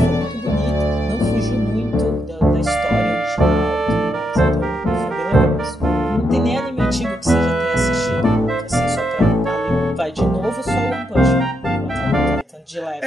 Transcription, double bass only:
0.00 0.19 E1 medium
0.47 1.16 D2 medium
1.19 1.89 A1 medium
1.93 2.13 D2 medium
2.41 2.62 D2 medium
2.90 3.10 A1 medium
3.38 3.59 D2 loud
3.87 4.08 A1 medium
4.36 4.56 D2 loud
4.84 5.04 D2 medium
5.32 5.53 D2 loud
5.81 6.01 D2 medium
6.05 6.29 D2 medium
6.29 6.50 E2 loud
6.78 6.98 B1 medium
7.26 7.46 E2 medium
7.75 7.95 B1 medium
7.99 8.22 G1 medium
8.23 8.43 A1 medium
8.71 8.92 E1 medium
9.20 9.40 A1 medium
9.69 9.89 E1 medium
10.18 10.38 C2 medium
10.66 10.86 G1 medium
11.15 11.35 C2 medium
11.64 11.84 G1 medium
11.88 12.12 C2 medium
12.12 12.32 D2 medium

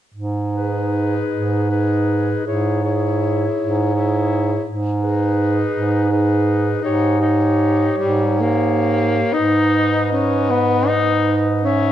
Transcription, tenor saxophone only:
0.54 1.68 D#4 soft
1.70 2.44 D#4 soft
2.46 2.83 E4 soft
2.83 3.93 E4 soft
3.94 4.64 E4 soft
5.00 6.07 D#4 soft
6.11 6.80 D#4 soft
6.81 7.19 D#4 soft
7.20 7.97 D#4 soft
7.97 8.42 G3 medium
8.40 9.34 A#3 medium
9.33 10.11 D#4 medium
10.12 10.52 C#4 soft
10.50 10.89 B3 medium
10.87 11.46 D#4 soft
11.63 11.91 C#4 medium

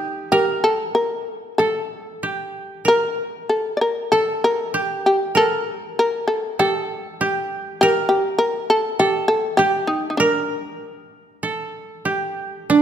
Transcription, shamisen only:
0.00 0.28 D#4 medium
0.32 0.61 G4 medium
0.64 0.93 A4 medium
0.95 1.29 A#4 medium
1.29 1.54 A4 medium
1.58 2.50 A4 medium
2.88 3.47 A#4 medium
3.49 3.72 A4 medium
3.77 3.81 D5 soft
3.81 4.10 A#4 medium
4.12 4.41 A4 medium
4.44 5.02 A#4 medium
5.06 5.35 G4 medium
5.37 5.74 A4 medium
5.74 5.95 G4 medium
5.99 6.27 A#4 medium
6.28 6.57 A4 medium
6.60 6.86 G4 medium
6.86 7.47 A4 medium
7.81 8.08 G4 medium
8.09 8.38 G4 medium
8.38 8.68 A#4 medium
8.70 8.98 A4 medium
9.00 9.28 G4 medium
9.28 9.57 A4 medium
9.57 9.87 G4 medium
9.87 10.09 D#4 medium
10.10 10.17 D#4 soft
10.17 12.01 D4 medium

